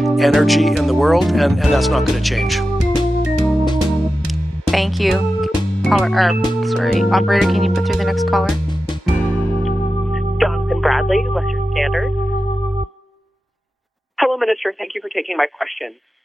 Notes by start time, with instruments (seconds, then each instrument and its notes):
Already playing: tonewheel organ B2 D4 G4
0.32 tonewheel organ A2, hollow-body jazz guitar F3 A3 D4, kick, snare, hi-hat pedal, ride
0.76 tonewheel organ E2, kick, ride
1.20 tonewheel organ F2, hollow-body jazz guitar E3 G#3 D4 F4, snare, hi-hat pedal
1.34 high tom
1.50 floor tom
1.64 tonewheel organ C2 A4, hollow-body jazz guitar G3 C4 D#4, kick, crash
2.07 tonewheel organ A1, kick, snare, hi-hat pedal, ride
2.37 tonewheel organ G4
2.51 tonewheel organ G1, kick, ride
2.80 tonewheel organ F4, kick, ride
2.94 tonewheel organ A#1, kick, snare, hi-hat pedal, ride
3.25 tonewheel organ D#4, ride
3.38 tonewheel organ C2, hollow-body jazz guitar G3 A#3 D#4, kick, ride
3.67 snare
3.81 tonewheel organ D2, hollow-body jazz guitar G3 A#3 D#4, kick, snare, hi-hat pedal, ride
4.24 tonewheel organ D#2, kick, ride
4.53 tonewheel organ D#2
4.67 tonewheel organ F2, kick, snare, hi-hat pedal, ride
4.97 ride
5.09 tonewheel organ F#2 G#4 A4, kick, ride
5.39 tonewheel organ F#2
5.54 tonewheel organ G2, kick, snare, hi-hat pedal, ride
5.84 hollow-body jazz guitar D3 A3 C4 F#4, tonewheel organ F#4, ride
5.98 tonewheel organ A2, kick, ride
6.30 tonewheel organ A4
6.43 tonewheel organ A#2, kick, snare, hi-hat pedal, ride
6.76 tonewheel organ A#4, ride
6.91 tonewheel organ G#2, hollow-body jazz guitar F#3 C4 F4, kick, ride
7.41 tonewheel organ F#2, hollow-body jazz guitar F#3 C4 F4, kick, snare, hi-hat pedal, ride
7.76 ride
7.93 tonewheel organ F2, kick, ride
8.48 tonewheel organ D#2, kick, snare, hi-hat pedal, ride
8.68 snare
8.88 tonewheel organ D#2, snare, ride
9.06 tonewheel organ G1 G4, hollow-body jazz guitar F3 A#3 D4, kick, crash